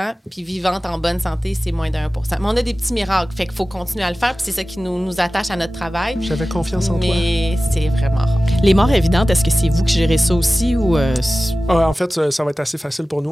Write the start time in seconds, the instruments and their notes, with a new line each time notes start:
0.28 synth drone A1 A2, ambient pad A3
0.80 ambient pad E4
2.64 ambient pad E5
6.16 kettle gongs A3
6.76 kettle gongs A2
8.51 kettle gongs E2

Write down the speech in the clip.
puis vivante en bonne santé, c'est moins de 1 Mais on a des petits miracles, fait qu'il faut continuer à le faire, puis c'est ça qui nous, nous attache à notre travail. J'avais confiance en toi. Mais c'est vraiment rare. Les morts évidentes, est-ce que c'est vous qui gérez ça aussi ou euh, Ah, en fait, ça, ça va être assez facile pour nous.